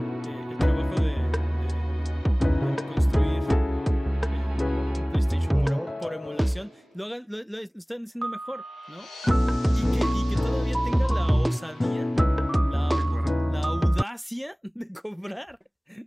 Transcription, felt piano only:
0.00 0.63 B2 medium
0.00 0.63 B3 medium
0.00 0.60 C#4 medium
0.00 0.61 D#4 medium
0.00 0.62 E4 medium
0.00 0.63 G#4 medium
0.00 0.40 A4 medium
0.59 1.75 C#3 loud
0.59 1.75 C#4 loud
0.59 1.76 D#4 loud
0.59 1.76 E4 loud
0.59 1.77 B4 loud
2.40 2.99 C#3 medium
2.40 3.00 C#4 medium
2.40 3.00 D#4 medium
2.40 3.01 E4 medium
2.40 3.01 B4 medium
3.12 3.42 C#3 medium
3.12 3.43 C#4 medium
3.12 3.43 D#4 medium
3.12 3.44 E4 medium
3.12 3.44 G#4 loud
3.48 4.36 C#3 loud
3.48 4.36 C#4 loud
3.48 4.37 E4 loud
3.48 4.37 F#4 medium
3.48 4.38 G#4 loud
3.48 4.38 A4 loud
4.57 5.16 C#3 medium
4.57 5.16 C#4 medium
4.57 5.17 E4 medium
4.57 5.17 F#4 medium
4.57 5.18 G#4 medium
4.57 5.18 B4 medium
5.67 5.86 A4 medium
5.67 5.86 C#5 medium
5.87 6.03 C#5 medium
5.87 6.03 E5 medium
6.03 6.22 B4 medium
6.03 6.22 D#5 medium
6.23 6.58 A4 medium
6.23 6.57 C#5 medium
9.27 9.71 B2 loud
9.27 9.72 B3 medium
9.27 9.72 C#4 medium
9.27 9.72 E4 medium
9.27 9.73 A4 loud
9.82 10.26 B2 medium
9.82 10.26 B3 medium
9.82 10.27 C#4 medium
9.82 10.27 E4 medium
9.82 10.28 A4 medium
10.35 11.51 B2 medium
10.35 11.51 B3 medium
10.35 11.52 C#4 medium
10.35 10.44 D#4 medium
10.35 11.53 A4 medium
10.44 11.55 E4 medium
11.80 12.10 B2 medium
11.80 12.10 B3 medium
11.80 12.11 C#4 medium
11.80 12.11 E4 medium
11.80 12.12 A4 medium
12.16 13.04 C#3 medium
12.16 13.04 C#4 medium
12.16 13.05 D#4 medium
12.16 13.05 E4 medium
12.16 13.06 B4 loud
13.25 14.03 C#3 medium
13.25 14.03 C#4 medium
13.25 14.03 D#4 medium
13.25 14.03 E4 medium
13.25 14.03 B4 medium

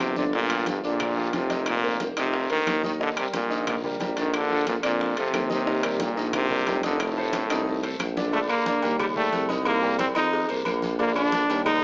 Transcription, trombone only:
0.00 0.16 C3 loud
0.18 0.26 C3 medium
0.35 0.65 A#2 loud
0.69 0.86 G2 medium
0.85 1.37 A#2 medium
1.35 1.68 C3 medium
1.69 1.99 A#2 loud
2.19 2.49 C3 loud
2.52 2.82 D#3 loud
2.85 2.92 D#3 medium
3.03 3.10 D3 loud
3.19 3.26 C3 medium
3.35 3.65 A#2 medium
3.68 3.76 A#2 medium
4.19 4.37 D#3 loud
4.36 4.68 D3 loud
4.68 4.76 A#2 medium
4.86 5.16 A#2 medium
5.20 5.49 C3 medium
5.52 5.98 C3 medium
6.03 6.33 A#2 medium
6.36 6.81 C3 loud
6.85 7.03 D3 medium
7.02 8.01 A2 medium
8.33 8.40 A3 loud
8.50 8.96 A#3 medium
8.99 9.07 G3 medium
9.16 9.47 A3 medium
9.66 9.97 A#3 loud
10.00 10.07 C4 loud
10.17 10.47 D#4 loud
10.99 11.15 A#3 loud
11.15 11.62 D4 loud
11.66 11.84 D#4 loud

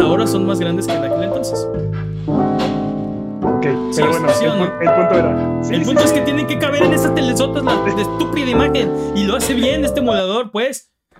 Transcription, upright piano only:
0.00 1.71 E3 soft
0.00 1.73 A3 soft
0.00 0.21 G#4 soft
0.05 1.74 C4 soft
0.09 1.77 G4 soft
0.89 1.30 E5 soft
1.11 1.47 D5 soft
1.31 1.57 C5 soft
1.53 1.82 A4 soft
2.27 3.41 D3 soft
2.27 3.43 G#3 soft
2.35 3.45 C4 soft
2.35 3.41 F#4 medium
3.43 5.13 A3 soft
3.43 5.13 B3 soft
3.43 5.12 F#4 soft
3.47 4.01 B4 soft
4.02 4.26 B4 medium
4.27 4.87 D5 medium
4.86 5.13 G#4 medium
4.86 5.98 B4 medium
4.86 6.01 E5 medium
5.14 6.78 E3 soft
5.14 6.84 B3 soft
5.14 6.84 D4 soft
5.14 5.98 G#4 medium
5.96 6.80 G#4 medium
5.96 6.80 B4 soft
5.96 6.78 D5 medium
6.80 8.52 E3 soft
6.80 8.53 A3 soft
6.80 7.63 C5 medium
6.84 8.53 C4 soft
6.84 7.69 E4 soft
6.84 6.89 G4 soft
6.91 7.69 G4 medium
7.67 8.51 E4 soft
7.67 8.51 G4 soft
7.67 8.49 B4 medium
8.53 10.20 D3 soft
8.53 10.20 A3 soft
8.53 10.20 C4 soft
8.53 10.20 F#4 soft
8.53 9.40 A4 medium
9.42 9.82 A4 soft
9.63 10.00 C5 soft
9.84 10.10 D5 soft
10.07 10.20 E5 soft

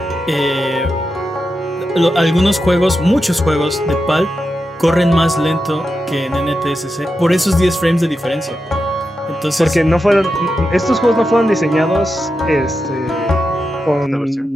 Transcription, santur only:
0.00 1.14 F#4 medium
0.00 0.89 G#4 medium
0.00 0.16 A#4 medium
0.00 0.28 C#5 medium
0.10 0.44 B4 medium
0.38 0.42 A#4 medium
0.43 0.49 A#4 medium
0.49 0.55 A#4 medium
0.56 0.63 A#4 medium
0.63 0.71 A#4 medium
0.72 0.75 A#4 medium
0.72 2.45 A#4 medium
0.89 1.89 G#4 medium
1.15 4.40 F#4 medium
1.89 1.95 G#4 medium
1.96 2.00 G#4 medium
2.00 2.07 G#4 medium
2.08 2.13 G#4 soft
2.13 2.21 G#4 medium
2.22 2.28 G#4 medium
2.28 3.40 G#4 medium
2.39 2.44 B4 medium
2.45 2.50 B4 medium
2.50 2.58 B4 medium
2.58 2.64 B4 medium
2.64 2.71 B4 medium
2.72 2.76 B4 medium
2.77 2.95 B4 medium
2.89 5.74 A#4 medium
3.40 3.46 G#4 medium
3.46 3.54 G#4 medium
3.54 3.61 G#4 medium
3.61 3.67 G#4 medium
3.67 3.73 G#4 medium
3.73 3.80 G#4 medium
3.80 6.83 G#4 medium
3.92 6.34 C#5 medium
4.88 6.17 E4 medium
5.12 8.37 F#4 loud
5.87 7.06 F#5 medium
6.11 7.31 D#5 medium
6.34 7.56 C#5 medium
7.07 8.24 F#5 medium
7.32 8.48 D#5 medium
7.57 8.71 C#5 medium
8.24 10.39 F#5 medium
8.48 8.66 D#5 medium
8.66 10.11 D#5 soft
8.72 10.24 C#5 medium
10.11 10.99 D#5 loud
10.24 12.79 C#5 medium
10.35 10.53 B4 loud
10.47 13.32 A#4 medium
10.57 13.60 G#4 medium
10.83 13.30 F#4 medium
10.93 11.09 E4 medium
11.03 11.47 D#4 medium
11.15 14.06 C#4 medium
11.48 11.78 D#4 medium
11.72 11.95 E4 medium
11.95 12.23 E4 medium
12.17 12.39 D#4 medium
12.39 13.15 D#4 loud
13.09 14.06 E4 medium
13.31 14.06 F#4 loud

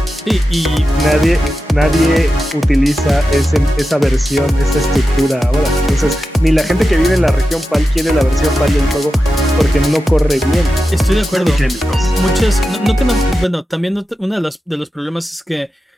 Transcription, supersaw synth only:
0.65 0.74 D#4 loud
0.65 0.74 F#4 medium
0.65 0.74 B4 loud
0.77 1.09 C#4 loud
0.77 1.09 D#4 medium
0.77 1.09 F4 medium
0.77 1.09 G#4 medium
0.77 1.09 D#5 loud
1.12 1.32 C#4 medium
1.12 1.32 D#4 medium
1.12 1.32 F4 medium
1.12 1.32 G#4 medium
1.12 1.32 D#5 medium
1.35 1.50 C#4 medium
1.35 1.50 D#4 medium
1.35 1.50 F4 medium
1.35 1.50 G#4 medium
1.35 1.50 C#5 medium
1.81 1.90 C#4 loud
1.81 1.90 D#4 medium
1.81 1.90 F4 medium
1.81 1.90 G#4 medium
1.81 1.90 C#5 loud
1.93 2.14 C#4 medium
1.93 2.14 D#4 medium
1.93 2.14 F4 medium
1.93 2.14 G#4 medium
1.93 2.14 D#5 medium
2.16 2.41 C#4 loud
2.16 2.41 D#4 medium
2.16 2.41 F4 medium
2.16 2.41 G#4 medium
2.16 2.41 D#5 loud
2.98 3.18 D#4 loud
2.98 3.18 F#4 medium
2.98 3.18 G#4 loud
3.21 3.36 D#4 loud
3.21 3.36 F#4 medium
3.21 3.36 C#5 loud
3.56 3.71 D#4 loud
3.56 3.71 F#4 medium
3.56 3.71 C#5 loud
4.37 4.46 D#4 loud
4.37 4.46 F#4 medium
4.37 4.46 A#4 loud
4.49 4.81 C#4 loud
4.49 4.81 F#4 medium
4.49 4.81 A#4 loud
4.84 5.04 C#4 medium
4.84 5.04 F#4 medium
4.84 5.04 A#4 medium
5.07 5.22 C#4 medium
5.07 5.22 F#4 medium
5.07 5.22 G#4 medium
5.54 5.62 C#4 loud
5.54 5.62 F#4 medium
5.54 5.62 G#4 loud
5.65 5.86 C#4 medium
5.65 5.86 F#4 medium
5.65 5.86 A#4 medium
5.88 6.13 C#4 loud
5.88 6.13 F#4 medium
5.88 6.13 A#4 loud
6.70 6.90 D#4 loud
6.70 6.90 F#4 medium
6.70 6.90 G#4 loud
6.93 7.08 D#4 loud
6.93 7.08 F#4 medium
6.93 7.08 C#5 loud
7.28 7.43 D#4 medium
7.28 7.43 F#4 medium
7.28 7.43 C#5 loud
8.09 8.18 D#4 loud
8.09 8.18 F#4 medium
8.09 8.18 B4 loud
8.21 8.53 C#4 loud
8.21 8.53 D#4 medium
8.21 8.53 F4 medium
8.21 8.53 G#4 medium
8.21 8.53 D#5 loud
8.56 8.76 C#4 medium
8.56 8.76 D#4 medium
8.56 8.76 F4 medium
8.56 8.76 G#4 medium
8.56 8.76 D#5 medium
8.79 8.94 C#4 medium
8.79 8.94 D#4 medium
8.79 8.94 F4 medium
8.79 8.94 G#4 medium
8.79 8.94 C#5 loud
9.26 9.34 C#4 medium
9.26 9.34 D#4 medium
9.26 9.34 F4 medium
9.26 9.34 G#4 medium
9.26 9.35 C#5 loud
9.37 9.58 C#4 medium
9.37 9.58 D#4 medium
9.37 9.58 F4 medium
9.37 9.58 G#4 medium
9.37 9.58 D#5 medium
9.61 9.85 C#4 medium
9.61 9.85 D#4 medium
9.61 9.85 F4 medium
9.61 9.85 G#4 medium
9.61 9.85 D#5 loud
10.42 10.62 D#4 loud
10.42 10.62 F#4 medium
10.42 10.62 G#4 loud
10.65 10.80 D#4 loud
10.65 10.80 F#4 medium
10.65 10.80 C#5 loud
11.00 11.15 D#4 loud
11.00 11.15 F#4 medium
11.00 11.15 C#5 loud
11.81 11.90 D#4 loud
11.81 11.90 F#4 medium
11.81 11.90 A#4 loud
11.93 12.25 C#4 loud
11.93 12.25 F#4 loud
11.93 12.25 A#4 loud
12.28 12.48 C#4 medium
12.28 12.48 F#4 medium
12.28 12.48 A#4 loud
12.51 12.66 C#4 medium
12.51 12.66 F#4 medium
12.51 12.66 G#4 loud
12.98 13.07 C#4 loud
12.98 13.07 F#4 medium
12.98 13.07 G#4 loud
13.09 13.30 C#4 medium
13.09 13.30 F#4 medium
13.09 13.30 A#4 medium
13.33 13.44 C#4 loud
13.33 13.44 F#4 medium
13.33 13.44 A#4 loud

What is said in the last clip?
Sí, y nadie, nadie utiliza ese, esa versión, esa estructura ahora. Entonces, ni la gente que vive en la región PAL quiere la versión PAL del juego porque no corre bien. estoy de acuerdo. Muchas, no, no que no, bueno, también uno de los, de los problemas es que